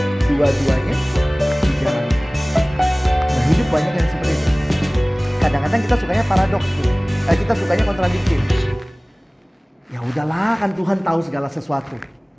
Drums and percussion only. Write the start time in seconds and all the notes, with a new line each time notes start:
0.21 kick, hi-hat pedal, open hi-hat
0.45 hi-hat pedal, open hi-hat
0.68 kick, snare, hi-hat pedal, open hi-hat
0.92 hi-hat pedal, open hi-hat
1.16 kick, hi-hat pedal, open hi-hat
1.39 hi-hat pedal, open hi-hat
1.63 kick, snare, hi-hat pedal, open hi-hat
1.86 hi-hat pedal, open hi-hat
2.10 kick, hi-hat pedal, open hi-hat
2.34 hi-hat pedal, open hi-hat
2.57 kick, snare
2.81 hi-hat pedal, open hi-hat
3.04 kick, hi-hat pedal, open hi-hat
3.28 hi-hat pedal, open hi-hat
3.52 kick, snare
3.75 hi-hat pedal, open hi-hat
3.98 kick, hi-hat pedal, open hi-hat
4.23 hi-hat pedal, open hi-hat
4.46 kick, snare
4.70 snare
4.82 snare
4.94 kick, closed hi-hat
5.19 open hi-hat
5.42 kick, snare, closed hi-hat
5.65 open hi-hat
5.89 kick, closed hi-hat
6.14 open hi-hat
6.36 kick, snare, closed hi-hat
6.61 open hi-hat
6.83 kick, closed hi-hat
7.08 open hi-hat
7.31 kick, snare, closed hi-hat
7.55 open hi-hat
7.79 kick, closed hi-hat
8.03 open hi-hat
8.27 kick, snare
8.38 high tom
8.50 kick, crash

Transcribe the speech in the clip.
dua-duanya dijalankan. Nah, hidup banyak yang seperti itu. Kadang-kadang kita sukanya paradoks tuh. Eh, kita sukanya kontradiktif. Ya udahlah, kan Tuhan tahu segala sesuatu.